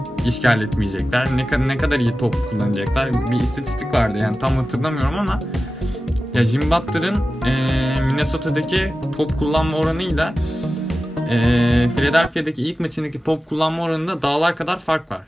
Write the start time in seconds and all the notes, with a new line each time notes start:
Already playing: D#3 G#3 C#4 D#4 F4
0.05 closed hi-hat
0.18 C#2, kick, snare, closed hi-hat
0.45 C#3, closed hi-hat
0.59 closed hi-hat
0.72 C#2, kick, closed hi-hat
0.99 C#2, closed hi-hat
1.13 closed hi-hat
1.26 C#2 G#4, kick, snare, closed hi-hat
1.53 A#1, closed hi-hat
1.66 closed hi-hat
1.79 B1 D3 B3 C#4 F#4 B4, kick, closed hi-hat
1.93 C#4
2.06 B2 D5, closed hi-hat
2.20 D3, closed hi-hat
2.33 B1 C#4 B4, kick, snare, closed hi-hat
2.46 D5
2.60 B2 D3, closed hi-hat
2.73 C#4, closed hi-hat
2.86 B1 A#4 D5, kick, closed hi-hat
3.00 D3
3.13 B1 C#4 G#4, closed hi-hat
3.27 D5, closed hi-hat
3.40 B1 D3, kick, snare, closed hi-hat
3.53 C#4
3.67 G#1 F#4 D5, closed hi-hat
3.80 D3, closed hi-hat
3.93 A#1 C#3 G#3 A#3, kick, closed hi-hat
4.07 F#5
4.20 A#2 F#3, closed hi-hat
4.34 A#3, closed hi-hat
4.47 A#1 F#5, kick, snare, closed hi-hat
4.61 F#3
4.74 A#2 A#3, closed hi-hat
4.87 F#5, closed hi-hat
5.00 A#1, kick, closed hi-hat
5.14 A#3
5.27 A#1 F#5, closed hi-hat
5.41 F#3, closed hi-hat
5.54 A#1 A#3, kick, snare, closed hi-hat
5.68 F#5
5.81 F#1 F#3, closed hi-hat
5.95 A#3, closed hi-hat
6.08 G#1 B2 D#4, kick, closed hi-hat
6.21 A#3
6.34 G#2 B4, closed hi-hat
6.48 B2, closed hi-hat
6.61 G#1 A#3, kick, snare, closed hi-hat
6.75 B4
6.88 G#2 B2 G#4, closed hi-hat
7.02 A#3, closed hi-hat
7.15 G#1 B4, kick, closed hi-hat
7.29 B2
7.42 G#1 A#3 F4, closed hi-hat
7.55 B4, closed hi-hat
7.68 G#1 B2 D#4, kick, snare, closed hi-hat
7.82 A#3
7.95 B1 D#4 B4, closed hi-hat
8.09 B2, closed hi-hat
8.22 C#2 C#3 F3 G#3 C#4, kick, closed hi-hat
8.36 D#5
8.49 C#3 D#3, closed hi-hat
8.62 C#4, closed hi-hat
8.76 C#2 D#5, kick, snare, closed hi-hat
8.89 D#3
9.02 C#3 C#4, closed hi-hat
9.16 D#5, closed hi-hat
9.29 C#2, kick, closed hi-hat
9.43 C#4
9.56 C#2 D#5, closed hi-hat
9.70 D#3, closed hi-hat
9.83 C#2 C#4, kick, snare, closed hi-hat
9.96 D#5
10.10 C#2 D#3, closed hi-hat
10.23 C#4, closed hi-hat
10.36 D#2 D#3 F#3 A#3 D#4, kick, closed hi-hat, crash
10.50 A#3, closed hi-hat
10.63 D#3 D#5, closed hi-hat
10.77 D#3, closed hi-hat
10.90 D#2 A#3, snare, closed hi-hat
11.03 D#5, closed hi-hat
11.17 D#3 D#4, closed hi-hat
11.30 A#3, closed hi-hat
11.43 D#2 F4 D#5, kick, closed hi-hat
11.57 D#3, closed hi-hat
11.70 D#2 A#3, kick, closed hi-hat
11.84 D#5, closed hi-hat
11.97 D#2 D#3 D#4, snare, closed hi-hat
12.11 A#3, closed hi-hat
12.23 F1 F#4 D#5, closed hi-hat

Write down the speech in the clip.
işgal etmeyecekler, ne, ne kadar iyi top kullanacaklar. Bir istatistik vardı yani tam hatırlamıyorum ama ya Jim Butler'ın e, Minnesota'daki top kullanma oranıyla e, Philadelphia'daki ilk maçındaki top kullanma oranında dağlar kadar fark var.